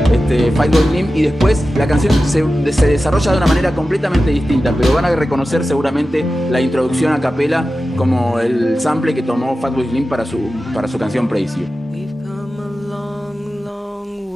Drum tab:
SD |----o-------o---|----o-------o---|----------------|----------------|
FT |o-oo----o-oo----|o-oo----o-oo----|----------------|----------------|
BD |o---o---o---o---|o---o---o---o---|----------------|----------------|

SD |----------------|
FT |----------------|
BD |----------------|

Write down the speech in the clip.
este, Fatboy Slim y después la canción se, desarrolla de una manera completamente distinta, pero van a reconocer seguramente la introducción a capela como el sample que tomó Fatboy Slim para su, para su canción Praise You. We've come a long, long